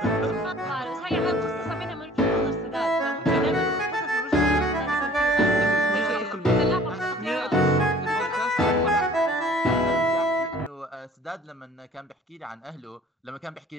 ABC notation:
X:1
M:4/4
L:1/16
Q:1/4=112
K:A
V:1 name="Bandoneon"
[A,A]2 [G,G]2 [F,F]2 [E,E]2 [A,A]6 z2 | z4 [Ee]2 [Cc]2 [Ee]2 [Ff]2 [Gg] [Aa] [Aa]2 | [Gg]2 [Ff] [Ee] [Dd] [Cc] [Dd]8 z2 | z4 [Ff]2 [^D^d]2 [Ff]2 [Gg]2 [Aa] [Bb] [Bb]2 |
[Aa]2 [Gg] [Ff] [Ee] [Dd] [Ee]8 z2 |]
V:2 name="Upright piano" clef=bass
[A,,,A,,E,A,CA]2 z6 [E,,,E,,E,A,CA]2 z2 [A,,,A,,]2 z2 | [A,,,A,,E,A,CA]2 z6 [E,,,E,,E,A,CA]2 z6 | [D,,D,F,A,DA]2 z6 [A,,,A,,F,A,DA]2 z6 | [B,,,B,,F,B,^DA]2 z6 [F,,,F,,F,B,DA]2 z6 |
[E,,E,G,B,G]2 z6 [B,,,B,,E,G,B,G]2 z4 z/2 G,,,/2 A,,,/2 z/2 |]